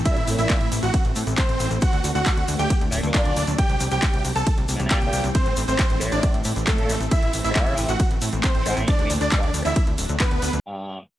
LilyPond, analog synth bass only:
\new Staff \with { instrumentName = "Analog synth bass" } { \clef bass \time 4/4 \key a \dorian \tempo 4 = 136 r16 a,,16 a,,16 a,,16 r16 a,,16 a,,16 a,,16 r16 a,,16 a,16 a,,16 r16 a,,16 a,,16 a,,16 | r16 d,16 d,16 d,16 r16 d,16 d,16 d,16 r16 d,16 d,,16 d,16 r16 d,16 d,16 d,16 | r16 c,16 c,16 c,16 r16 c,16 c,16 c,16 r16 c,16 c,16 c,16 r16 c,16 c,16 c,16 | r16 a,,16 a,,16 a,,16 r16 a,,16 a,,16 a,,16 r16 a,,16 a,16 a,,16 r16 a,,16 a,,16 a,,16 |
r16 a,,16 a,,16 a,,16 r16 a,,16 a,,16 a,,16 r16 a,,16 a,16 a,,16 r16 a,,16 a,,16 a,,16 | r16 d,16 d,16 d,16 r16 d,16 d,16 d,16 r16 d,16 d,,16 d,16 r16 d,16 d,16 d,16 | }